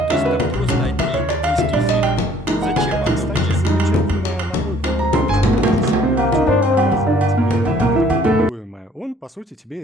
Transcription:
Already playing: upright bass E2, grand piano D#5
0.10 grand piano D3 F#3 G#3 C#4 E5, high bongo, high conga, high timbale
0.25 grand piano B4, high bongo, high conga
0.40 high bongo, high conga, high timbale
0.54 upright bass B1, high bongo, high conga, high timbale
0.69 grand piano D3 F#3 G#3 C#4, high bongo, high conga, low conga, high timbale
0.84 upright bass C#2, high bongo, high conga
0.99 upright bass D#2, grand piano E5, high bongo, low bongo, high conga, high timbale
1.14 grand piano C#5, high conga, high timbale
1.28 grand piano D5, high bongo, high conga, high timbale
1.43 grand piano F5, high bongo, high conga, high timbale
1.58 grand piano E5, high bongo, high conga
1.73 upright bass A#1, grand piano F3 G3 D4 D5, high bongo, high conga, high timbale
1.88 grand piano D#5, high bongo, high conga
2.02 grand piano G5, high bongo, high conga, high timbale
2.17 upright bass F#1, high bongo, low bongo, high conga
2.32 high conga
2.47 grand piano E3 G#3 A#3 D#4, high bongo, high conga, high timbale
2.61 grand piano F#5, high bongo, high conga
2.76 grand piano G#5, high bongo, high conga, high timbale
2.91 upright bass C#2, grand piano D#5, high bongo, high conga, high timbale
3.06 grand piano E3 G#3 A#3 D#4, high bongo, high conga, low conga, high timbale
3.21 high bongo, high conga
3.35 upright bass F2, high bongo, low bongo, high conga, high timbale
3.50 high conga, high timbale
3.65 grand piano G3 G#3 D#4, high bongo, high conga, high timbale
3.80 high bongo, high conga, high timbale
3.94 high bongo, high conga
4.09 upright bass F2, high bongo, high conga, high timbale
4.24 high bongo, high conga
4.39 high bongo, high conga, high timbale
4.53 upright bass D2, high bongo, low bongo, high conga
4.68 high conga
4.83 grand piano F3 G#3 C4, high bongo, high conga, high timbale
4.98 grand piano A#5, high bongo, high conga
5.13 grand piano C6, high bongo, high conga, high timbale
5.28 upright bass G1, grand piano G#5, high bongo, high conga
5.34 high timbale
5.43 grand piano D#3 F3 B3, high bongo, high conga, low conga, low timbale
5.53 high timbale
5.58 upright bass A#1, high bongo, high conga
5.63 low timbale
5.68 low bongo
5.73 upright bass C2, high conga
5.78 low bongo
5.83 low timbale
5.88 low bongo, high conga
5.93 low timbale
6.03 grand piano C3 C4 C5, high conga
6.17 trombone A#3, high conga, low agogo
6.32 grand piano D#3 D#4 D#5, high conga, low agogo
6.47 upright bass G2, grand piano C4 C5 C6, trombone D4, high conga
6.62 trombone C4, high conga, low agogo
6.77 grand piano G3 G4 G5, high conga, low agogo
6.92 upright bass G2, trombone A#3, high conga, low agogo
7.06 grand piano D3 D4 D5, high conga
7.21 high conga, low agogo
7.36 grand piano A#2 A#3 A#4, high conga
7.51 high conga, low agogo
7.65 upright bass C2, grand piano E3 E4 E5, high conga, low agogo
7.80 grand piano A#2 A#3 A#4, high conga, low conga, low agogo
7.95 grand piano E3 E4 E5, high conga
8.10 upright bass F2, high conga, low agogo
8.24 grand piano A2 A3 A4, high conga, low agogo
8.39 grand piano A2 A3 A4, high conga

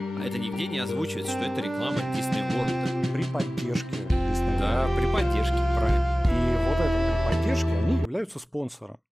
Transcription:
Already playing: string section G2 G3 D4 A#4, nylon-string guitar G3 D4 A#4
0.17 nylon-string guitar D4
0.53 nylon-string guitar G4
0.89 nylon-string guitar A#4
1.24 tenor saxophone C4, nylon-string guitar G4
1.60 nylon-string guitar D4, tenor saxophone D4
1.95 string section C3 C4 F4 G4, nylon-string guitar C3, snare
1.99 tenor saxophone C4
2.14 snare
2.32 nylon-string guitar C4, snare
2.50 snare
2.68 nylon-string guitar F4, snare
2.85 snare
3.03 nylon-string guitar C3, string section C4 E4, snare
3.22 snare
3.38 nylon-string guitar E4, snare
3.57 snare
3.74 nylon-string guitar C4, snare
3.93 snare
4.10 fingered electric bass F1, nylon-string guitar F3, tenor saxophone C4, string section F4 G4 C5 G5, kick, crash
4.45 nylon-string guitar F4, closed hi-hat
4.82 nylon-string guitar C4, tenor saxophone G4, closed hi-hat
5.17 fingered electric bass C2, tenor saxophone F4, nylon-string guitar C5, cross-stick, closed hi-hat
5.53 nylon-string guitar F4, closed hi-hat
5.89 nylon-string guitar C5, kick, closed hi-hat
6.24 fingered electric bass E1, nylon-string guitar E3, string section G4 C#5 E5 A5, kick, closed hi-hat
6.28 tenor saxophone E4
6.60 nylon-string guitar E4, closed hi-hat
6.96 nylon-string guitar C#4, closed hi-hat
7.32 fingered electric bass E2, nylon-string guitar A4, cross-stick, closed hi-hat
7.67 nylon-string guitar E4, closed hi-hat

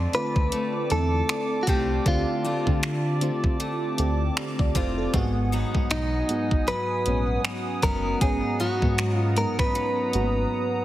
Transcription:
Already playing: fm electric piano D3 A3 C4 F4, steel-string acoustic guitar D3 A3 C4 F4, analog synth pad C4 D5 A5 D6
0.13 fm electric piano D3 A3 C4 F4, clean electric guitar B4, closed hi-hat
0.36 sub bass D2, kick
0.52 steel-string acoustic guitar A3, closed hi-hat
0.90 sub bass E2, fm electric piano D3 A3 C4 E4, clean electric guitar A4, closed hi-hat
1.29 finger snap, closed hi-hat
1.63 clean electric guitar F#4
1.67 sub bass C2, steel-string acoustic guitar A3 C4 F4, clean electric guitar G4, kick, closed hi-hat
2.05 sub bass D2, fm electric piano D3 A3 C4 G4, steel-string acoustic guitar D3, clean electric guitar F4, kick, closed hi-hat
2.45 sub bass D3, steel-string acoustic guitar A3 C4 F4
2.66 fm electric piano D3 A3 C4 F4, sub bass D3, kick
2.83 steel-string acoustic guitar A3, finger snap, closed hi-hat
3.21 fm electric piano D3 A3 C4 F4, closed hi-hat
3.44 kick
3.60 steel-string acoustic guitar A3, closed hi-hat
3.98 sub bass D2, fm electric piano D3 A3 C4 G4, closed hi-hat
4.37 finger snap, closed hi-hat
4.59 sub bass D2, fm electric piano F4 D5, kick
4.75 sub bass F1, steel-string acoustic guitar A3 C4 F4, fm electric piano E4 C5, kick, closed hi-hat
4.98 fm electric piano C4 A4
5.13 sub bass G#1, fm electric piano G#2 G#3 B3 F#4, steel-string acoustic guitar G#2, analog synth pad B3 F#5 G#5 D#6, kick, closed hi-hat
5.52 steel-string acoustic guitar F#3 B3 D#4
5.74 sub bass B1, fm electric piano G#2 G#3 B3 F#4, kick
5.91 sub bass B1, steel-string acoustic guitar F#3, clean electric guitar D#4, finger snap, closed hi-hat
6.29 fm electric piano G#2 G#3 B3 F#4, closed hi-hat
6.51 sub bass G#1, kick
6.67 steel-string acoustic guitar F#3, clean electric guitar B4, closed hi-hat
7.06 sub bass A#1, fm electric piano G#2 G#3 B3 C#4, closed hi-hat
7.45 finger snap, closed hi-hat
7.83 sub bass F#1, steel-string acoustic guitar F#3 B3 D#4, clean electric guitar A#4, kick, closed hi-hat
8.21 sub bass G#1, fm electric piano G#2 G#3 B3 C#4, steel-string acoustic guitar G#2, clean electric guitar G#4, analog synth pad A#5, kick, closed hi-hat
8.60 sub bass G#2, steel-string acoustic guitar F#3 B3 D#4, clean electric guitar F#4
8.82 fm electric piano G#2 G#3 B3 F#4, sub bass G#2, kick
8.98 steel-string acoustic guitar F#3, finger snap, closed hi-hat
9.14 clean electric guitar F4
9.36 fm electric piano G#2 G#3 B3 D#4, clean electric guitar A#4, closed hi-hat
9.59 clean electric guitar B4, finger snap, kick
9.75 steel-string acoustic guitar F#3, closed hi-hat
10.13 sub bass G#1, fm electric piano G#2 G#3 A#3 F#4, closed hi-hat
10.21 fm electric piano B3

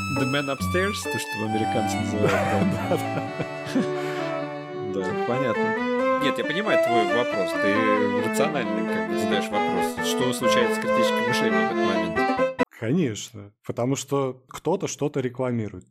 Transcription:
Already playing: violin E6
0.16 viola C#4, violin A4
0.60 cello F#2, violin D6
1.04 viola D4, violin A4 A5
1.26 violin A5
1.48 cello G2, viola D4, violin E4 G5
1.93 violin F#5
2.15 violin E5
2.36 viola D4, violin E4 G5
2.59 violin E5
2.81 cello A2, viola C#4, violin G4 F#5
3.05 violin E5
3.26 cello D3, viola D4, violin F#4 E5
3.72 viola F#4, violin F#4 D5
4.19 viola E4
4.42 viola D4
4.65 viola F#4
5.01 cello A4, violin A4
5.10 viola G3, cello G4, violin G4
5.33 viola C4, cello C5, violin C5
5.54 viola A3, violin A4, cello A4
5.77 viola B3, cello B4, violin B4
5.99 viola C4, violin C5, cello C5
6.21 viola C4, cello C5, violin C5
6.43 viola D4, violin D5, cello D5
6.65 viola E4, violin E5, cello E5
6.87 viola F4, violin F5, cello F5
7.09 viola D4, violin D5, cello D5
7.31 viola E4, violin E5, cello E5
7.52 viola D4, violin D5, cello D5
7.75 viola C4, cello C5, violin C5
7.97 viola B3, cello B4, violin B4
8.19 viola A3, cello A4, violin A4
8.42 viola G3, cello G4, violin G4
8.54 viola F3, violin F4, cello F4
8.64 viola A3, cello E4, violin E4 C5
8.77 violin E5
8.87 cello A4, violin A4 C5
9.00 violin E5
9.08 viola A3, cello F4, violin F4 C5
9.21 violin E5
9.31 cello G4, violin G4 C5
9.44 violin E5
9.53 viola B3, cello G#4, violin G#4 D5
9.66 violin E5
9.75 cello G#4, violin G#4 D5
9.88 violin E5
9.98 viola B3, cello A4, violin A4 D5
10.11 violin E5
10.20 cello B4, violin B4 D5
10.32 violin E5
10.42 viola A3, cello C5, violin C5
10.53 violin E5
10.63 cello A4, violin A4 C5
10.75 violin E5
10.85 viola A3, cello C5, violin C5
10.97 violin E5
11.07 cello B4, violin B4 C5
11.19 violin E5
11.28 viola A3, cello A4, violin A4 C5
11.40 violin E5
11.50 cello G4, violin G4 C5
11.63 violin E5
11.72 viola A3, cello F4, violin F4 C5
11.84 violin E5
11.95 cello E4, violin E4 C5
12.05 violin E5
12.16 viola C4, cello G4, violin G4 E5
12.28 viola C4, violin D5
12.38 viola C4, cello C5, violin C5 E5
12.59 viola C4, cello B4, violin E5

